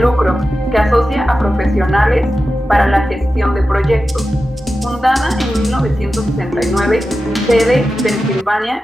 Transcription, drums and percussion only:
0.28 high tom
0.43 mid tom
0.77 high tom
1.40 high tom
1.65 high tom
1.89 mid tom
2.23 high tom
2.38 mid tom
2.72 high tom
3.84 mid tom
4.09 shaker
4.18 open hi-hat, high tom, shaker
4.33 mid tom
4.57 shaker
4.67 open hi-hat, high tom
4.82 shaker
5.16 open hi-hat, shaker
5.30 high tom, shaker
5.40 snare
5.55 high tom, shaker
5.65 open hi-hat
5.79 mid tom
6.13 open hi-hat, high tom, shaker
6.28 mid tom
6.62 open hi-hat, high tom
6.77 shaker
7.01 shaker
7.11 open hi-hat
7.35 snare
7.50 shaker
7.60 open hi-hat, shaker
7.74 mid tom
7.99 shaker
8.09 open hi-hat, high tom, shaker
8.23 mid tom

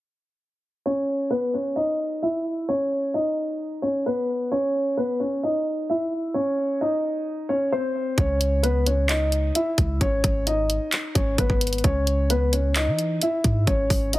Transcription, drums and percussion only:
8.18 kick, closed hi-hat
8.41 closed hi-hat
8.64 closed hi-hat
8.87 closed hi-hat
9.09 clap, closed hi-hat
9.32 closed hi-hat
9.55 closed hi-hat
9.78 kick, closed hi-hat
10.01 kick, closed hi-hat
10.24 kick, closed hi-hat
10.47 closed hi-hat
10.70 closed hi-hat
10.92 clap, closed hi-hat
11.15 kick, closed hi-hat
11.38 kick, closed hi-hat
11.50 kick
11.61 closed hi-hat
11.67 closed hi-hat
11.73 closed hi-hat
11.78 closed hi-hat
11.84 kick, closed hi-hat
12.07 closed hi-hat
12.30 closed hi-hat
12.53 closed hi-hat
12.76 clap, closed hi-hat
12.99 closed hi-hat
13.22 closed hi-hat
13.44 kick, closed hi-hat
13.67 kick, closed hi-hat
13.90 kick, open hi-hat
14.13 closed hi-hat

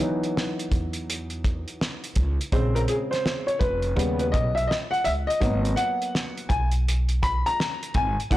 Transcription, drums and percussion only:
0.23 closed hi-hat
0.37 snare
0.59 closed hi-hat
0.72 kick, closed hi-hat
0.93 closed hi-hat
1.10 closed hi-hat
1.30 closed hi-hat
1.44 kick, closed hi-hat
1.68 closed hi-hat
1.81 snare
2.04 closed hi-hat
2.15 kick, closed hi-hat
2.41 closed hi-hat
2.52 kick, closed hi-hat
2.76 closed hi-hat
2.88 closed hi-hat
3.13 snare, closed hi-hat
3.26 snare
3.48 closed hi-hat
3.61 kick, closed hi-hat
3.82 closed hi-hat
3.99 closed hi-hat
4.19 closed hi-hat
4.34 kick, closed hi-hat
4.57 closed hi-hat
4.71 snare
4.94 closed hi-hat
5.05 closed hi-hat
5.30 closed hi-hat
5.42 kick, closed hi-hat
5.65 closed hi-hat
5.77 closed hi-hat
6.02 closed hi-hat
6.15 snare
6.37 closed hi-hat
6.50 kick, closed hi-hat
6.71 closed hi-hat
6.88 closed hi-hat
7.09 closed hi-hat
7.23 kick, closed hi-hat
7.46 closed hi-hat
7.60 snare
7.83 closed hi-hat
7.94 kick, closed hi-hat
8.20 closed hi-hat
8.31 kick, closed hi-hat

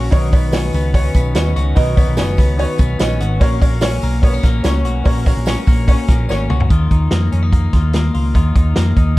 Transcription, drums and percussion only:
0.12 kick, hi-hat pedal, open hi-hat, tambourine
0.33 kick, hi-hat pedal, open hi-hat, tambourine
0.52 snare, hi-hat pedal, open hi-hat, tambourine
0.73 hi-hat pedal, open hi-hat, tambourine
0.94 kick, hi-hat pedal, open hi-hat, tambourine
1.14 kick, hi-hat pedal, open hi-hat, tambourine
1.35 snare, hi-hat pedal, open hi-hat, tambourine
1.56 hi-hat pedal, open hi-hat, tambourine
1.76 kick, hi-hat pedal, open hi-hat, tambourine
1.97 kick, hi-hat pedal, open hi-hat, tambourine
2.17 snare, hi-hat pedal, open hi-hat, tambourine
2.37 kick, hi-hat pedal, open hi-hat, tambourine
2.59 hi-hat pedal, open hi-hat
2.78 kick, hi-hat pedal, open hi-hat, tambourine
2.99 snare, hi-hat pedal, open hi-hat, tambourine
3.20 hi-hat pedal, open hi-hat
3.41 kick, hi-hat pedal, open hi-hat, tambourine
3.61 kick, hi-hat pedal, open hi-hat, tambourine
3.81 snare, hi-hat pedal, open hi-hat, tambourine
4.02 hi-hat pedal, open hi-hat, tambourine
4.23 kick, hi-hat pedal, open hi-hat
4.43 kick, snare, hi-hat pedal, open hi-hat, tambourine
4.64 snare, hi-hat pedal, open hi-hat, tambourine
4.85 hi-hat pedal, open hi-hat
5.05 kick, hi-hat pedal, open hi-hat, tambourine
5.26 kick, hi-hat pedal, open hi-hat, tambourine
5.46 snare, hi-hat pedal, open hi-hat, tambourine
5.67 kick, hi-hat pedal, open hi-hat, tambourine
5.88 kick, hi-hat pedal, open hi-hat, tambourine
6.08 kick, snare, hi-hat pedal, open hi-hat, tambourine
6.29 snare, tambourine
6.50 mid tom, tambourine
6.60 floor tom
6.70 kick, closed hi-hat
6.91 kick, closed hi-hat
7.11 snare, closed hi-hat
7.32 closed hi-hat
7.53 kick, closed hi-hat
7.73 kick, snare, closed hi-hat
7.93 snare, closed hi-hat
8.14 open hi-hat
8.35 kick, closed hi-hat
8.56 kick, closed hi-hat
8.76 snare, closed hi-hat
8.97 kick, closed hi-hat

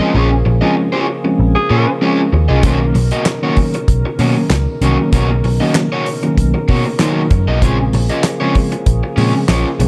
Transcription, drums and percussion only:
2.63 kick, closed hi-hat
2.95 open hi-hat
3.11 closed hi-hat
3.26 snare, clap, closed hi-hat
3.57 kick, open hi-hat
3.74 closed hi-hat
3.88 kick, closed hi-hat
4.19 open hi-hat
4.50 snare, clap, closed hi-hat
4.82 closed hi-hat
5.13 kick, closed hi-hat
5.44 open hi-hat
5.75 snare, clap, closed hi-hat
6.06 open hi-hat
6.23 closed hi-hat
6.38 kick, closed hi-hat
6.68 kick, open hi-hat
6.99 snare, clap, closed hi-hat
7.31 kick, closed hi-hat
7.62 kick, closed hi-hat
7.93 open hi-hat
8.09 closed hi-hat
8.24 snare, clap, closed hi-hat
8.55 kick, open hi-hat
8.72 closed hi-hat
8.86 kick, closed hi-hat
9.18 open hi-hat
9.49 snare, clap, closed hi-hat
9.80 closed hi-hat

